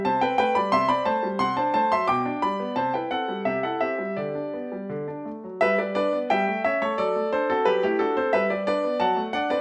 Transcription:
<<
  \new Staff \with { instrumentName = "Grand piano" } { \time 2/4 \key g \major \tempo 4 = 88 <c'' a''>16 <b' g''>16 <b' g''>16 <d'' b''>16 <e'' c'''>16 <d'' b''>16 <c'' a''>8 | <fis'' c'''>16 <c'' a''>16 <c'' a''>16 <e'' c'''>16 <g'' d'''>8 <d'' b''>8 | <c'' a''>16 <b' g''>16 <a' fis''>8 <g' e''>16 <a' fis''>16 <g' e''>8 | <g' d''>4. r8 |
<b' e''>16 <b' d''>16 <b' d''>8 <e'' g''>8 <cis'' e''>16 <a' cis''>16 | <a' d''>8 <a' c''>16 <fis' a'>16 <g' b'>16 <e' g'>16 <fis' a'>16 <a' c''>16 | <b' e''>16 <b' d''>16 <b' d''>8 <fis'' a''>8 <d'' fis''>16 <b' d''>16 | }
  \new Staff \with { instrumentName = "Grand piano" } { \time 2/4 \key g \major c16 c'16 a16 g16 c16 c'16 a16 g16 | c16 d'16 a16 fis16 b,16 d'16 g16 b16 | c16 e'16 c'16 g16 c16 e'16 c'16 g16 | d16 d'16 b16 g16 d16 d'16 a16 fis16 |
g16 g16 d'16 b16 g16 a16 cis'16 a16 | fis16 a16 d'16 c'16 fis16 a16 d'16 c'16 | g16 g16 d'16 b16 fis16 a16 d'16 c'16 | }
>>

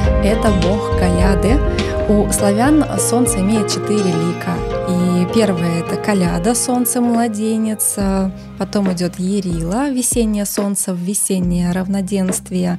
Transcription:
<<
  \new Staff \with { instrumentName = "Analog synth pad" } { \time 4/4 \key aes \lydian \tempo 4 = 103 << { <bes' ees'' c'''>1 | <bes' f'' d'''>1~ | <bes' f'' d'''>1 | <c'' g'' ees'''>1~ |
<c'' g'' ees'''>1 | } \\ { g''1 | aes''1~ | aes''1~ | aes''1~ |
aes''1 | } >> }
  \new Staff \with { instrumentName = "Felt piano" } { \time 4/4 \key aes \lydian c''4 bes'4 aes'8. f'16 g'8. r16 | c''4 bes'4 aes'8. g'16 aes'8. r16 | c''4 bes'4 aes'8. c''16 bes'8. r16 | c''4 bes'4 aes'8. g'16 aes'8. r16 |
c''4 bes'4 aes'4. r8 | }
  \new Staff \with { instrumentName = "Twelve-string acoustic guitar" } { \time 4/4 \key aes \lydian <aes, ees g c' ees'>8 bes16 c'8. ees'8 ees8 c'8 ees'8 g8 | bes,8 d'8 bes8 aes'8 f8 c'16 d'16 aes'8 bes8 | bes,8 d'8 bes8 aes'8 f8 d'8 aes'8 bes8 | aes,8 c'4 ees'8 ees8 c'8 ees'8 g8 |
aes,8 c'4 ees'8 ees8 c'8 ees'8 g8 | }
  \new Staff \with { instrumentName = "Analog synth bass" } { \clef bass \time 4/4 \key aes \lydian aes,,8. aes,,8 r16 f,,2 aes,,8 | r1 | r1 | r1 |
r1 | }
  \new DrumStaff \with { instrumentName = "Drums" } \drummode { \time 4/4 <bd tomfh>8. tomfh16 sn8 tomfh8 bd8 bd16 tomfh16 sn16 tomfh8. | r4 r4 r4 r4 | r4 r4 r4 r4 | r4 r4 r4 r4 |
r4 r4 r4 r4 | }
>>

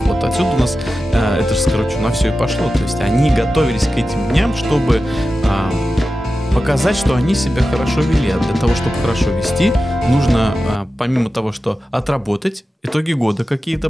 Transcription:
<<
  \new Staff \with { instrumentName = "Soft synth lead" } { \time 4/4 \key f \major \tempo 4 = 111 f''4 d''4 c''4. d''8~ | d''8 d''8 f''8 f''2 r8 | r1 | r1 |
r4 c''4 f''4 e''4 | }
  \new Staff \with { instrumentName = "Clean electric guitar" } { \time 4/4 \key f \major c'8 e'8 c'8 d'16 e'16 c'8 a'8 e'8 a'8 | f8 d'8 c'8 d'8 c'8 bes'8 d'8 bes'8 | e8 e'8 c'8 d'16 e'16 c'8 a'8 e'8 a'8 | g8 d'16 e'16 bes8 d'16 e'16 bes8 f'16 g'16 d'16 e'16 g'8 |
f8 d'16 e'16 a'4 c'8 a'8 c'8 a'8 | }
  \new Staff \with { instrumentName = "Twelve-string acoustic guitar" } { \time 4/4 \key f \major <a c' e' a'>8 <f a c' e' a'>8. <c' e' a'>8. <f a c' e' a'>8 <a c' e' a'>8 <f a c' e' a'>4 | <d bes c' f'>8 <bes, d bes c' f'>8. <bes c' f'>8. <bes, d bes c' f'>8 <d bes c' f'>8 <bes, d bes c' f'>4 | <f a c' e'>8 <a, f a c' e'>8. <a c' e'>8. <a, f a c' e'>8 <f a c' e'>8 <a, f a c' e'>4 | <c g bes e'>8 <c g bes e'>8. <g bes e'>8. <c g bes e'>8 <c g bes e'>8 <c g bes e'>4 |
<f a c' e'>8. <a c' e'>8. <f a c' e'>8. <a c' e'>16 <f a c' e'>8 <f a c' e'>4 | }
  \new Staff \with { instrumentName = "Fingered electric bass" } { \clef bass \time 4/4 \key f \major f,,4 f,,8 f,,8 f,,8 f,,8 f,,8 a,,8 | bes,,4 bes,,8 bes,,8 bes,,8 bes,,8 bes,,8 g,,8 | a,,4 a,,8 a,,8 a,,8 a,,8 a,,8 bes,,8 | c,4 c,8 c,8 c,8 c,8 c,8 g,,8 |
f,,8 f,,8 f,,8 f,,8 f,,8 f,,8 f,,8 f,,8 | }
  \new DrumStaff \with { instrumentName = "Drums" } \drummode { \time 4/4 <hh bd>8 hho8 <hh bd sn>8 hho8 <hh bd>8 hho8 <hh bd sn>8 hho8 | <hh bd>8 hho8 <hh bd sn>8 hho8 <hh bd>8 hho8 <hh bd sn>8 hho8 | <hh bd>8 hho8 <hh bd sn>8 hho8 <hh bd>8 hho8 <hh bd sn>8 hho8 | <hh bd>8 hho8 <hh bd sn>8 hho8 <bd sn>16 sn16 sn16 sn16 <bd sn>16 sn16 sn16 sn16 |
<cymc bd>8 hho8 <hh bd sn>8 hho8 <hh bd>8 hho8 <hh bd sn>8 hho8 | }
>>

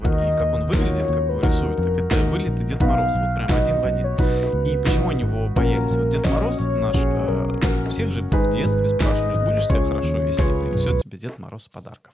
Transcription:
<<
  \new Staff \with { instrumentName = "Soft synth lead" } { \time 4/4 \key ees \minor \tempo 4 = 87 ees''4 des''8. ces''16 bes'4. r8 | f''4 dis''8. des''16 b'4. r8 | bes'4 ees''8 des''8 des''8 bes'4 r8 | ces''4 ees''4 des''4 ces''4 | }
  \new Staff \with { instrumentName = "Grand piano" } { \time 4/4 \key ees \minor <ees' ges' bes'>4 <ees' f' ges' bes'>4 <ees' ges' bes'>4 <ees' ges' bes'>4 | <dis' fis' b'>4 <dis' fis' b'>4 <dis' fis' b'>4 <dis' fis' b'>4 | <des' ges' bes'>4 <des' ges' des''>4 <des' ges' aes'>4 <des' ges' bes'>4 | <ees' aes' ces''>4 <ees' aes' ces''>4 <f' aes' des''>4 <f' aes' des''>4 | }
  \new Staff \with { instrumentName = "Grand piano" } { \clef bass \time 4/4 \key ees \minor ees4. r2 r8 | b,4. r2 r8 | bes,4. r2 r8 | aes,4. r8 des4. r8 | }
  \new Staff \with { instrumentName = "Picked electric bass" } { \clef bass \time 4/4 \key ees \minor ees,8 ees,8 ees,8 ees,8 ees,8 f,8 ees,8 bes,,8 | b,,8 b,,8 b,,8 b,,8 b,,8 des,8 b,,8 aes,,8 | bes,,8 bes,,8 bes,,8 bes,,8 bes,,8 ces,8 bes,,8 ges,,8 | aes,,8 aes,,8 aes,,8 aes,,8 des,8 ees,8 des,8 ces,8 | }
  \new DrumStaff \with { instrumentName = "Drums" } \drummode { \time 4/4 <hh bd>8 hh8 <hh bd sn>8 hh8 <hh bd>8 hh8 <hh bd sn>8 hh8 | <hh bd>8 hh8 <hh bd sn>8 hh8 <hh bd>8 hh8 <hh bd sn>8 hh8 | <hh bd>8 hh8 <hh bd sn>8 hh8 <hh bd>8 hh8 <hh bd sn>8 hh8 | <hh bd>8 hh8 <hh bd sn>8 hh8 <hh bd>8 hh8 <hh bd sn>8 <hh toml>16 tomfh16 | }
>>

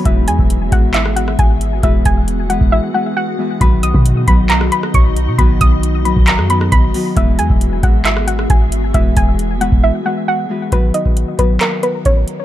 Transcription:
<<
  \new Staff \with { instrumentName = "Synth pluck" } { \time 4/4 \key b \major \tempo 4 = 135 e''8 gis''8 r8 fis''8 e''8 fis''8 gis''8 r8 | e''8 gis''8 r8 fis''8 e''8 fis''8 fis''8 r8 | b''8 dis'''8 r8 b''8 ais''8 b''8 cis'''8 r8 | b''8 dis'''8 r8 b''8 ais''8 b''8 b''8 r8 |
e''8 gis''8 r8 fis''8 e''8 fis''8 gis''8 r8 | e''8 gis''8 r8 fis''8 e''8 fis''8 fis''8 r8 | b'8 dis''8 r8 b'8 ais'8 b'8 cis''8 r8 | }
  \new Staff \with { instrumentName = "Ambient pad" } { \time 4/4 \key b \major << { e''1 | fis''1 | <dis' dis''>1~ | <dis' dis''>1 |
<fis' e''>1~ | <fis' e''>1 | r1 | } \\ { <b fis' gis'>1~ | <b fis' gis'>1~ | <b fis' gis'>1~ | <b fis' gis'>1 |
<b gis'>1~ | <b gis'>1 | r1 | } >> }
  \new Staff \with { instrumentName = "Harp" } { \time 4/4 \key b \major <e gis b fis' b'>4. <e gis b fis' ais'>2 r8 | <e gis b fis' b'>4. <e gis b fis' b'>4 <e gis b fis' b'>4 <e gis b fis' b'>8 | <dis fis b fis' b'>4. <dis fis b fis' b'>2 r8 | <dis fis b fis' b'>4. <dis fis b fis' b'>4 <dis fis b fis' b'>4 <dis fis b fis' b'>8 |
<e gis b fis' b'>4. <e gis b fis' ais'>2 r8 | <e gis b fis' b'>4. <e gis b fis' b'>4 <e gis b fis' b'>4 <e gis b fis' b'>8 | <dis fis b fis' b'>4. <dis fis b fis' b'>2 r8 | }
  \new Staff \with { instrumentName = "808-style bass" } { \clef bass \time 4/4 \key b \major e,,8 e,16 e,,8. gis,,4. gis,,4 | e,,8 e,,4~ e,,16 e,,16 r2 | b,,8. b,8. b,,4 r8 b,,8. b,16 | b,,8 b,,4~ b,,16 b,,8 fis,8. b,,8 r8 |
e,,8 e,16 e,,8. gis,,4. gis,,4 | e,,8 e,,4~ e,,16 e,,16 r2 | r1 | }
  \new DrumStaff \with { instrumentName = "Drums" } \drummode { \time 4/4 <hh bd>8 hh16 bd16 hh8 <hh bd>8 <hc hh>16 ss16 hh16 ss16 <hh bd>8 hh8 | <hh bd>8 <hh bd>8 hh8 hh16 bd16 r4 r4 | <hh bd>8 hh16 bd16 hh8 <hh bd>8 <hc hh>16 ss16 hh16 ss16 <hh bd>8 hh8 | <hh bd>8 <hh bd>8 hh8 hh16 bd16 <hc hh>16 ss16 hh16 ss16 <hh bd>8 hho8 |
<hh bd>8 hh16 bd16 hh8 <hh bd>8 <hc hh>16 ss16 hh16 ss16 <hh bd>8 hh8 | <hh bd>8 <hh bd>8 hh8 hh16 bd16 r4 r4 | <hh bd>8 hh16 bd16 hh8 <hh bd>8 <hc hh>8 hh8 <hh bd>8 hh8 | }
>>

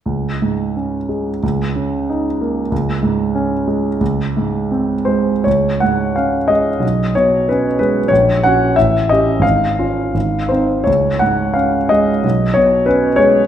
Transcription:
<<
  \new Staff \with { instrumentName = "Grand piano" } { \time 2/4 \key des \major \tempo 4 = 90 r2 | r2 | r2 | r4. c''8 |
des''8 ges''8 f''8 ees''8~ | ees''8 des''8 ces''8 ces''8 | des''8 ges''8 fes''8 ees''8 | f''4. c''8 |
des''8 ges''8 f''8 ees''8~ | ees''8 des''8 ces''8 des''8 | }
  \new Staff \with { instrumentName = "Grand piano" } { \clef bass \time 2/4 \key des \major des,8 aes,8 des'8 aes8 | des,8 des8 ees'8 bes8 | des,8 aes,8 des'8 aes8 | des,8 aes,8 c'8 aes8 |
des,8 aes,8 des'8 aes8 | ces,8 ces8 des'8 aes8 | bes,,8 <des' ges'>8 a,,8 <cis' g'>8 | aes,,8 <des' f'>8 aes,,8 <c' ees'>8 |
des,8 aes,8 des'8 aes8 | ces,8 ces8 des'8 aes8 | }
>>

